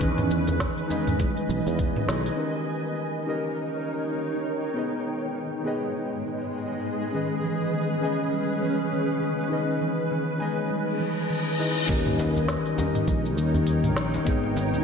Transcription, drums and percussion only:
0.01 kick loud
0.01 open hi-hat medium
0.01 shaker soft
0.18 mid tom medium
0.18 open hi-hat soft
0.18 djembe slap medium
0.31 djembe tone soft
0.31 shaker medium
0.47 open hi-hat soft
0.47 djembe slap soft
0.47 djembe tone medium
0.47 djembe bass medium
0.47 shaker soft
0.60 kick loud
0.60 snare medium
0.60 open hi-hat medium
0.60 shaker soft
0.78 open hi-hat soft
0.90 djembe tone medium
0.90 shaker medium
1.07 mid tom medium
1.07 open hi-hat soft
1.07 djembe slap medium
1.07 djembe bass medium
1.07 shaker soft
1.20 kick loud
1.20 open hi-hat medium
1.20 shaker soft
1.37 open hi-hat soft
1.50 shaker medium
1.67 open hi-hat soft
1.67 djembe tone soft
1.67 shaker soft
1.79 kick loud
1.79 open hi-hat medium
1.79 shaker soft
1.96 mid tom medium
1.96 djembe tone medium
2.09 snare medium
2.09 shaker medium
2.26 open hi-hat soft
2.26 shaker soft
11.89 kick loud
11.89 open hi-hat medium
11.89 shaker soft
12.06 mid tom medium
12.06 djembe slap soft
12.19 djembe slap medium
12.19 shaker medium
12.36 djembe tone medium
12.36 shaker soft
12.48 snare medium
12.48 open hi-hat medium
12.48 shaker soft
12.66 open hi-hat soft
12.66 shaker soft
12.78 djembe slap medium
12.78 djembe tone medium
12.78 djembe bass medium
12.78 shaker medium
12.95 mid tom medium
12.95 open hi-hat soft
12.95 shaker soft
13.08 kick loud
13.08 open hi-hat medium
13.08 shaker soft
13.26 shaker soft
13.38 shaker medium
13.54 open hi-hat soft
13.54 djembe bass medium
13.54 shaker soft
13.67 open hi-hat medium
13.67 shaker soft
13.83 mid tom medium
13.83 open hi-hat soft
13.83 djembe tone medium
13.83 shaker soft
13.96 snare medium
13.96 shaker medium
14.14 open hi-hat soft
14.14 djembe slap medium
14.14 shaker soft
14.26 kick loud
14.26 open hi-hat medium
14.26 shaker soft
14.44 djembe slap soft
14.56 djembe slap medium
14.56 djembe tone soft
14.56 shaker medium
14.74 mid tom medium
14.74 djembe tone medium
14.74 shaker soft

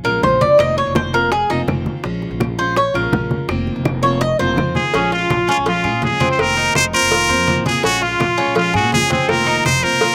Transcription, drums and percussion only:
0.05 high conga soft
0.05 claves medium
0.23 high bongo soft
0.23 low bongo medium
0.23 high conga medium
0.41 high bongo soft
0.41 high conga medium
0.59 high bongo medium
0.59 high conga soft
0.59 claves medium
0.77 high bongo soft
0.77 high conga soft
0.95 high bongo medium
0.95 high conga loud
0.95 claves medium
1.13 high bongo soft
1.13 high conga soft
1.32 high bongo medium
1.32 high conga soft
1.50 high conga soft
1.68 high bongo soft
1.68 low bongo medium
1.68 high conga medium
1.68 claves medium
1.86 high bongo soft
1.86 high conga medium
2.04 high bongo medium
2.04 high conga soft
2.22 high bongo soft
2.22 high conga soft
2.40 high bongo medium
2.40 high conga medium
2.40 claves medium
2.59 high bongo soft
2.59 high conga soft
2.76 high bongo medium
2.76 high conga soft
2.94 high conga soft
2.94 claves medium
3.13 high bongo soft
3.13 low bongo medium
3.13 high conga medium
3.31 high bongo soft
3.31 high conga medium
3.49 high bongo medium
3.49 high conga soft
3.49 claves medium
3.67 high bongo soft
3.67 high conga soft
3.85 high bongo medium
3.85 high conga loud
3.85 claves medium
4.03 high bongo soft
4.03 high conga soft
4.21 high bongo medium
4.21 high conga soft
4.39 high conga soft
4.57 high bongo soft
4.57 low bongo medium
4.57 high conga medium
4.57 claves medium
4.75 high bongo soft
4.75 high conga medium
4.94 cowbell loud
4.94 high conga soft
5.12 high conga soft
5.30 cowbell medium
5.30 high conga loud
5.30 claves medium
5.48 cowbell medium
5.48 high conga soft
5.66 cowbell loud
5.66 high conga soft
5.84 high conga soft
5.84 claves medium
6.02 cowbell medium
6.02 high conga medium
6.21 cowbell medium
6.21 high conga medium
6.39 cowbell loud
6.39 high conga soft
6.39 claves medium
6.57 high conga soft
6.75 cowbell medium
6.75 high conga loud
6.75 claves medium
6.94 high conga soft
7.12 cowbell loud
7.12 high conga soft
7.30 high conga soft
7.47 cowbell medium
7.47 high conga medium
7.47 claves medium
7.66 cowbell medium
7.66 high conga medium
7.84 cowbell loud
7.84 high conga soft
8.02 high conga soft
8.20 cowbell medium
8.20 high conga loud
8.20 claves medium
8.38 cowbell medium
8.38 high conga soft
8.56 cowbell loud
8.56 high conga soft
8.74 high conga soft
8.74 claves medium
8.92 cowbell medium
8.92 high conga medium
9.11 cowbell medium
9.11 high conga medium
9.29 cowbell loud
9.29 high conga soft
9.29 claves medium
9.48 high conga soft
9.65 cowbell medium
9.65 high conga medium
9.65 claves medium
9.84 high conga soft
10.01 cowbell loud
10.01 high conga soft

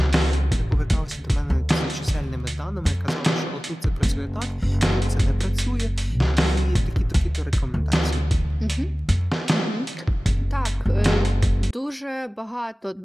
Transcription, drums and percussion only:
0.13 snare loud
0.13 open hi-hat medium
0.33 closed hi-hat soft
0.52 kick medium
0.52 closed hi-hat medium
0.72 kick medium
0.90 kick loud
0.90 closed hi-hat medium
1.11 closed hi-hat soft
1.30 kick medium
1.30 closed hi-hat medium
1.69 snare loud
1.69 closed hi-hat medium
1.90 closed hi-hat soft
2.08 kick medium
2.08 closed hi-hat medium
2.47 closed hi-hat medium
2.86 closed hi-hat medium
3.08 snare medium
3.25 snare loud
3.25 closed hi-hat medium
3.64 closed hi-hat medium
3.84 kick medium
4.03 kick loud
4.03 closed hi-hat medium
4.42 closed hi-hat medium
4.81 snare loud
4.81 closed hi-hat medium
5.02 closed hi-hat soft
5.19 kick medium
5.19 closed hi-hat medium
5.40 closed hi-hat soft
5.58 closed hi-hat medium
5.80 closed hi-hat soft
5.98 closed hi-hat medium
6.20 snare soft
6.37 snare loud
6.37 open hi-hat medium
6.57 closed hi-hat soft
6.75 kick loud
6.75 closed hi-hat medium
6.96 kick medium
7.14 kick loud
7.14 closed hi-hat medium
7.35 closed hi-hat soft
7.53 kick medium
7.53 closed hi-hat medium
7.92 snare loud
7.92 closed hi-hat medium
8.12 closed hi-hat soft
8.31 kick medium
8.31 closed hi-hat medium
8.70 closed hi-hat medium
9.09 closed hi-hat medium
9.32 snare soft
9.48 snare loud
9.48 closed hi-hat medium
9.87 closed hi-hat medium
10.07 kick medium
10.26 kick loud
10.26 closed hi-hat medium
10.65 closed hi-hat medium
11.04 snare loud
11.04 closed hi-hat medium
11.25 closed hi-hat soft
11.42 kick loud
11.42 closed hi-hat medium
11.63 closed hi-hat soft

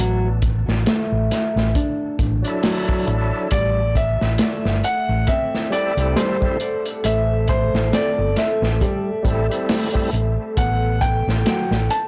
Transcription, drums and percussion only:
0.42 kick medium
0.42 closed hi-hat medium
0.69 snare soft
0.86 snare loud
0.86 closed hi-hat medium
1.31 snare soft
1.31 closed hi-hat medium
1.57 snare soft
1.75 kick loud
1.75 closed hi-hat medium
2.19 kick loud
2.19 closed hi-hat medium
2.45 closed hi-hat soft
2.63 snare loud
2.63 open hi-hat medium
2.89 kick medium
3.07 closed hi-hat medium
3.51 kick loud
3.51 closed hi-hat medium
3.95 kick medium
3.95 closed hi-hat medium
4.21 snare soft
4.38 snare loud
4.38 closed hi-hat medium
4.65 snare soft
4.84 closed hi-hat medium
5.27 kick loud
5.27 closed hi-hat medium
5.54 snare soft
5.73 closed hi-hat medium
5.98 closed hi-hat soft
6.17 snare loud
6.17 closed hi-hat medium
6.42 kick medium
6.60 closed hi-hat medium
6.86 closed hi-hat soft
7.04 closed hi-hat medium
7.48 kick medium
7.48 closed hi-hat medium
7.75 snare soft
7.93 snare loud
7.93 closed hi-hat medium
8.36 snare soft
8.36 closed hi-hat medium
8.63 snare soft
8.81 kick loud
8.81 closed hi-hat medium
9.25 kick medium
9.25 closed hi-hat medium
9.51 closed hi-hat soft
9.69 snare loud
9.69 open hi-hat medium
9.95 kick medium
10.14 closed hi-hat medium
10.57 kick loud
10.57 closed hi-hat medium
11.02 kick medium
11.02 closed hi-hat medium
11.29 snare soft
11.46 snare loud
11.46 closed hi-hat medium
11.71 snare medium
11.90 closed hi-hat medium

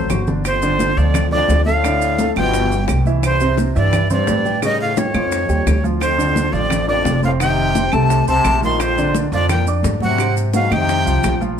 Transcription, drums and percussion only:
0.10 high bongo medium
0.10 low bongo medium
0.10 low conga medium
0.10 claves medium
0.10 maracas medium
0.27 high bongo soft
0.27 low conga medium
0.27 maracas soft
0.45 high bongo medium
0.45 high conga soft
0.45 claves medium
0.45 maracas medium
0.62 high bongo soft
0.62 high conga soft
0.62 maracas medium
0.79 high bongo medium
0.79 high conga medium
0.79 maracas medium
0.96 high bongo soft
0.96 high conga soft
0.96 maracas soft
1.14 high bongo medium
1.14 high conga soft
1.14 low conga medium
1.14 claves medium
1.14 maracas medium
1.31 high bongo soft
1.31 high conga soft
1.31 low conga medium
1.48 high bongo medium
1.48 low bongo medium
1.48 high conga medium
1.48 maracas medium
1.66 high conga medium
1.66 maracas soft
1.84 high bongo medium
1.84 high conga soft
1.84 claves medium
1.84 maracas medium
2.02 high bongo soft
2.02 high conga soft
2.02 maracas medium
2.19 high bongo medium
2.19 high conga medium
2.19 maracas medium
2.36 high conga medium
2.36 claves medium
2.36 maracas soft
2.54 high bongo medium
2.54 high conga soft
2.54 maracas medium
2.71 high bongo soft
2.71 high conga soft
2.71 maracas medium
2.88 high bongo medium
2.88 low bongo medium
2.88 high conga medium
2.88 claves medium
2.88 maracas medium
3.05 high bongo soft
3.05 high conga medium
3.05 maracas soft
3.23 high bongo medium
3.23 high conga soft
3.23 claves medium
3.23 maracas medium
3.40 high bongo soft
3.40 high conga soft
3.40 maracas medium
3.58 high bongo medium
3.58 high conga loud
3.58 maracas medium
3.75 high bongo soft
3.75 high conga soft
3.75 maracas soft
3.93 high bongo medium
3.93 high conga soft
3.93 low conga medium
3.93 claves medium
3.93 maracas medium
4.10 high bongo soft
4.10 high conga soft
4.10 low conga medium
4.10 maracas medium
4.27 high bongo medium
4.27 low bongo medium
4.27 high conga medium
4.27 maracas medium
4.45 high conga medium
4.45 maracas soft
4.62 high bongo medium
4.62 high conga soft
4.62 claves medium
4.62 maracas medium
4.80 high bongo soft
4.80 high conga soft
4.97 high bongo medium
4.97 high conga medium
4.97 maracas medium
5.14 high conga loud
5.14 claves medium
5.14 maracas soft
5.32 high bongo medium
5.32 high conga soft
5.32 maracas medium
5.49 high bongo soft
5.49 high conga soft
5.49 maracas medium
5.67 high bongo medium
5.67 low bongo medium
5.67 high conga medium
5.67 claves medium
5.67 maracas medium
5.84 high bongo soft
5.84 high conga medium
5.84 maracas soft
6.01 high bongo medium
6.01 high conga soft
6.01 claves medium
6.01 maracas medium
6.19 high bongo soft
6.19 high conga soft
6.19 maracas medium
6.36 high bongo medium
6.36 high conga medium
6.36 maracas medium
6.53 high bongo soft
6.53 high conga soft
6.53 maracas soft
6.70 high bongo medium
6.70 high conga soft
6.70 low conga medium
6.70 claves medium
6.70 maracas medium
6.88 high bongo soft
6.88 high conga soft
7.05 high bongo medium
7.05 low bongo medium
7.05 high conga medium
7.05 maracas medium
7.23 high conga medium
7.23 maracas soft
7.40 high bongo medium
7.40 high conga soft
7.40 claves medium
7.40 maracas medium
7.58 high bongo soft
7.58 high conga soft
7.75 high bongo medium
7.75 high conga medium
7.75 maracas medium
7.92 high conga medium
7.92 claves medium
7.92 maracas soft
8.09 high bongo medium
8.09 high conga soft
8.09 maracas medium
8.27 high bongo soft
8.27 high conga soft
8.27 maracas medium
8.44 high bongo medium
8.44 low bongo medium
8.44 high conga medium
8.44 claves medium
8.44 maracas medium
8.62 high bongo soft
8.62 high conga medium
8.62 maracas soft
8.80 high bongo medium
8.80 high conga soft
8.80 claves medium
8.80 maracas medium
8.97 high bongo soft
8.97 high conga soft
8.97 maracas medium
9.14 high bongo medium
9.14 high conga loud
9.14 maracas medium
9.32 high bongo soft
9.32 high conga soft
9.32 maracas soft
9.49 high bongo medium
9.49 high conga soft
9.49 low conga medium
9.49 claves medium
9.49 maracas medium
9.66 high bongo soft
9.66 high conga soft
9.66 maracas medium
9.83 high bongo medium
9.83 low bongo medium
9.83 high conga medium
9.83 maracas medium
10.00 high conga medium
10.00 maracas soft
10.18 high bongo medium
10.18 high conga soft
10.18 claves medium
10.18 maracas medium
10.36 high bongo soft
10.36 high conga soft
10.36 maracas medium
10.53 high bongo medium
10.53 high conga medium
10.53 maracas medium
10.72 high conga medium
10.72 claves medium
10.72 maracas soft
10.89 high bongo medium
10.89 high conga soft
10.89 maracas medium
11.06 high bongo soft
11.06 high conga soft
11.06 maracas medium
11.23 high bongo medium
11.23 low bongo medium
11.23 high conga medium
11.23 claves medium
11.23 maracas medium
11.41 high bongo soft
11.41 high conga medium
11.41 maracas soft

